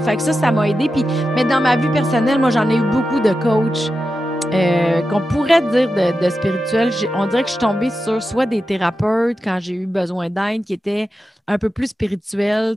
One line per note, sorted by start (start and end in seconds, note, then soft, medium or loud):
0.00 10.84 D#3 medium
0.00 10.93 D#3 medium
0.00 10.92 A#3 medium
0.00 10.84 D#4 medium
0.00 10.84 F4 medium
0.00 0.45 G4 medium
0.00 3.90 C5 medium
0.00 10.83 G5 medium
0.89 2.10 D5 medium
2.16 2.58 C5 medium
2.57 3.39 A#4 medium
3.43 5.41 A#4 medium
3.66 10.84 D5 medium
5.83 7.07 C5 loud
7.05 7.47 A#4 medium
7.45 8.29 F4 medium
8.28 10.39 G4 medium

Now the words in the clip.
Fait que ça, ça m'a aidé. Puis, mais dans ma vie personnelle, moi, j'en ai eu beaucoup de coachs euh, qu'on pourrait dire de, de spirituels. J'ai- On dirait que je suis tombée sur soit des thérapeutes quand j'ai eu besoin d'aide qui étaient un peu plus spirituels.